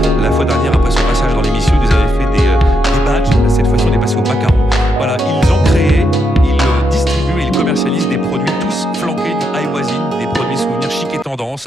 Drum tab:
HH |x-x-x-x-x-x-x-x-|x-x-x-x-x-x-x-o-|x-x-x-x-x-x-x-x-|
CP |----x-------x---|----x-------x---|----------------|
SD |----------------|----------------|----r-------r---|
BD |---o---oo--o--o-|---o---ooo-o----|----------------|